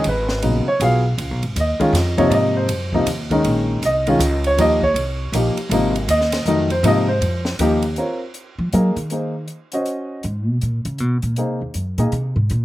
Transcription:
0.04 upright bass G#1, ride
0.09 grand piano B4
0.28 snare
0.42 upright bass A#1, grand piano C#3 F#3 B3 D#4, ride
0.66 grand piano C#5, muted upright bass stroke
0.80 upright bass B1, grand piano F#3 B3 F4 G#4 F5, hi-hat pedal, ride
1.18 upright bass C#2, ride
1.31 upright bass B1
1.43 upright bass G#1, ride
1.56 upright bass D#2, hi-hat pedal, ride
1.60 grand piano D#5
1.80 grand piano D#3 G#3 C#4 F4, muted upright bass stroke, kick, ride
1.93 upright bass F2, snare, hi-hat pedal, ride
2.18 grand piano C3 F3 A#3 D#4 C#5, kick, ride
2.29 upright bass G#2, grand piano D5, ride
2.33 grand piano D#5
2.57 grand piano C5
2.67 upright bass F#2, ride
2.93 grand piano C3 F3 A#3 D#4, kick
3.06 upright bass D#2, hi-hat pedal, ride
3.31 grand piano D#3 G#3 C#4 D#4, kick, ride
3.44 upright bass A#1, ride
3.82 upright bass C2, grand piano D#5, hi-hat pedal, ride
4.07 grand piano D#3 G#3 C#4 F4, ride
4.19 upright bass C#2, hi-hat pedal, ride
4.44 grand piano C#5, ride
4.57 upright bass D#2, grand piano F3 A#3 D#4 G4 D#5, ride
4.82 grand piano C#5, kick
4.94 upright bass C2, ride
5.32 upright bass A#1, grand piano F3 A#3 D#4 G4, hi-hat pedal, ride
5.55 muted upright bass stroke, ride
5.69 upright bass G#1, grand piano C3 F3 A#3 D#4, ride
5.95 ride
6.08 upright bass D#2, grand piano D#5, hi-hat pedal, ride
6.21 snare
6.32 snare, ride
6.45 upright bass F2, grand piano D#3 F#3 A3 D#4, hi-hat pedal
6.70 grand piano C5, ride
6.83 upright bass G#2, grand piano C3 F3 A#3 D#4, ride
6.87 grand piano D#5
7.08 grand piano C5
7.21 upright bass F2, ride
7.45 snare
7.59 upright bass D#2, grand piano F3 A#3 D#4 G4, hi-hat pedal, ride
7.82 ride
7.96 grand piano C4 F4 A#4 C#5, closed hi-hat
8.34 closed hi-hat
8.58 upright bass F3
8.73 upright bass F#3, grand piano A#3 D#4 G#4 A#4, closed hi-hat
8.96 upright bass D#3, closed hi-hat
9.10 grand piano A#3 D#4 G#4 C5, closed hi-hat
9.48 closed hi-hat
9.72 grand piano C#4 F#4 C5 D#5, closed hi-hat
9.86 closed hi-hat
10.23 upright bass G#2, closed hi-hat
10.47 upright bass B2
10.61 upright bass A#2, closed hi-hat
10.85 upright bass C#3, closed hi-hat
10.98 upright bass B2, closed hi-hat
11.22 upright bass A#2, closed hi-hat
11.36 upright bass C3, grand piano A#3 D#4 G#4 C5, closed hi-hat
11.61 upright bass D#2
11.74 upright bass F#2, closed hi-hat
11.98 upright bass A#2, grand piano A#3 D#4 G#4 D#5, closed hi-hat
12.12 upright bass C3, closed hi-hat
12.36 upright bass G#2
12.50 upright bass A#2, closed hi-hat

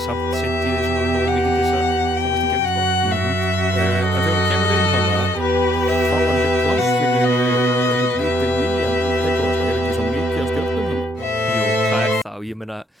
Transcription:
Already playing: cello E2, viola G4, violin B4
0.33 violin E5
1.28 violin F#5
2.17 violin G5
2.65 cello F#2, viola F#4, violin F#5
3.12 violin E5
4.02 violin A4 D#5
5.39 cello E2, viola G4, violin B4
5.88 violin E5
6.78 cello B2, viola F#4, violin F#5
7.25 violin D#5
8.22 cello E2, viola G4, violin E5
11.19 cello A2, viola A4, violin C5 E5
12.11 violin C6

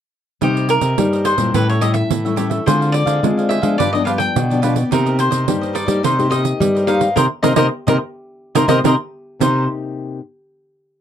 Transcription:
0.41 nylon-string guitar C3 G3 A#3 D#4, cavaquinho D#4 G4 A#4 C5 D#5, pandeiro
0.56 cavaquinho A#4 C5 D#5, pandeiro
0.68 cavaquinho A#4, muted cavaquinho stroke, pandeiro
0.81 nylon-string guitar C3, cavaquinho A#4 C5 D#5, pandeiro
0.97 nylon-string guitar G2 G3 A#3 D#4, pandeiro
1.12 cavaquinho A#4 C5 D#5, pandeiro
1.24 cavaquinho D#4 A#4 C5 D#5, pandeiro
1.38 nylon-string guitar A#2 G3 C#4 E4, cavaquinho A#4 C5 D#5, pandeiro
1.54 nylon-string guitar A2, cavaquinho G4 A4 B4 C#5 E5, pandeiro
1.69 cavaquinho A4 C#5 E5, pandeiro
1.81 nylon-string guitar G3 C#4 E4, cavaquinho G4 A4 C#5 D#5 E5, pandeiro
1.94 cavaquinho E5, muted cavaquinho stroke, pandeiro
2.10 nylon-string guitar A2 E3, pandeiro
2.25 nylon-string guitar G3 C#4 E4, cavaquinho A4 C#5 E5, pandeiro
2.36 nylon-string guitar G3 C#4 E4, cavaquinho G4 A4 C#5 E5, pandeiro
2.50 cavaquinho A4 C#5 E5, pandeiro
2.66 nylon-string guitar D3 G#3 C4 F4, cavaquinho D4 G#4 C5 F5, pandeiro
2.81 cavaquinho G#4 C5 F5, pandeiro
2.92 cavaquinho D5, muted cavaquinho stroke, pandeiro
3.06 nylon-string guitar D3, cavaquinho G#4 C5 F5, pandeiro
3.23 nylon-string guitar D3 G#3 C4 F4, pandeiro
3.38 cavaquinho G#4 C5 F5, pandeiro
3.49 cavaquinho D4 G#4 C5 E5 F5, pandeiro
3.62 nylon-string guitar F3 G#3 B3 D4, cavaquinho G#4 C5 F5, pandeiro
3.78 nylon-string guitar G2, cavaquinho F4 G4 B4 D5, pandeiro
3.93 nylon-string guitar F3 B3 D4, cavaquinho G4 B4 D5 D#5, pandeiro
4.05 nylon-string guitar F3 B3 D4, cavaquinho F4 G4 B4 D5 F5, pandeiro
4.18 cavaquinho G5, muted cavaquinho stroke, pandeiro
4.36 nylon-string guitar B2 D3, pandeiro
4.50 nylon-string guitar F3 B3 D4, cavaquinho G4 B4 D5, pandeiro
4.62 nylon-string guitar F3 B3 D4, cavaquinho F4 G4 B4 D5, pandeiro
4.75 cavaquinho G4 B4 D5, pandeiro
4.91 nylon-string guitar C3 A#3 D#4 G4, cavaquinho D#4 A#4 C5 D#5, pandeiro
5.06 cavaquinho A#4 C5 D#5, pandeiro
5.18 cavaquinho C5, muted cavaquinho stroke, pandeiro
5.31 nylon-string guitar C3, cavaquinho A#4 C5 D#5, pandeiro
5.48 nylon-string guitar G2 G3 A#3 D#4 G4, pandeiro
5.61 cavaquinho A#4 C5 D#5, pandeiro
5.73 cavaquinho D#4 A#4 C5 D5 D#5, pandeiro
5.86 nylon-string guitar G3 A#3 D#4 G4, cavaquinho A#4 C5 D#5, pandeiro
6.03 nylon-string guitar C3, cavaquinho D#4 A#4 C5 D#5, pandeiro
6.18 nylon-string guitar A#3 D#4 G4, cavaquinho A#4 C5 D#5, pandeiro
6.30 nylon-string guitar A#3 D#4 G4, cavaquinho D#4 A#4 C5 D#5, pandeiro
6.44 muted cavaquinho stroke, pandeiro
6.60 nylon-string guitar G2 G3, pandeiro
6.75 cavaquinho A#4 C5 D#5, pandeiro
6.87 nylon-string guitar A#3 D#4 G4, cavaquinho D#4 A#4 C5 D#5 F5, pandeiro
7.00 cavaquinho A#4 C5 D#5, pandeiro
7.16 nylon-string guitar C3 A#3 C4 D#4, cavaquinho A#4 C5 D#5, pandeiro
7.43 nylon-string guitar C3 A#3 C4 D#4, cavaquinho A#4 C5 D#5, pandeiro
7.56 nylon-string guitar C3 A#3 C4 D#4, cavaquinho A#4 C5 D#5, pandeiro
7.87 nylon-string guitar C3 A#3 C4 D#4, cavaquinho A#4 C5 D#5, pandeiro
8.55 nylon-string guitar C3 A#3 C4 D#4, cavaquinho A#4 C5 D#5, pandeiro
8.68 nylon-string guitar C3 A#3 C4 D#4, cavaquinho A#4 C5 D#5, pandeiro
8.84 nylon-string guitar C3 A#3 C4 D#4, cavaquinho A#4 C5 D#5, pandeiro
9.39 nylon-string guitar C3 A#3 D#4 G4, cavaquinho D#4 A#4 C5 D#5, pandeiro

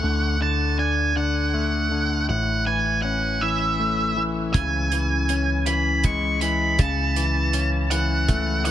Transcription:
Already playing: clean electric guitar A3, lead electric guitar F#5
0.03 tine electric piano D2, clean electric guitar D3
0.41 clean electric guitar D3, lead electric guitar A5
0.78 clean electric guitar D4, lead electric guitar G#5
1.16 clean electric guitar D3, lead electric guitar F#5
1.54 clean electric guitar A3
1.91 clean electric guitar D3
2.29 tine electric piano A1, clean electric guitar A2, lead electric guitar F#5
2.67 clean electric guitar E3, lead electric guitar G#5
3.02 clean electric guitar C#4, lead electric guitar F#5
3.41 clean electric guitar E3, lead electric guitar E5
3.79 clean electric guitar A3
4.17 clean electric guitar E3
4.54 tine electric piano C#2, clean electric guitar C#3, lead electric guitar G#5, kick, closed hi-hat
4.92 clean electric guitar E3, closed hi-hat
5.29 clean electric guitar C#4, closed hi-hat
5.66 clean electric guitar E3, lead electric guitar B5, closed hi-hat
6.04 clean electric guitar G#3, lead electric guitar C#6, kick, closed hi-hat
6.41 clean electric guitar E3, lead electric guitar B5, closed hi-hat
6.79 tine electric piano C#2, clean electric guitar C#3, lead electric guitar A5, kick, closed hi-hat
7.16 clean electric guitar E3, closed hi-hat
7.53 clean electric guitar C#4, closed hi-hat
7.91 clean electric guitar E3, lead electric guitar F#5, closed hi-hat
8.28 clean electric guitar A3, kick, closed hi-hat
8.65 clean electric guitar E3, lead electric guitar F#5, closed hi-hat

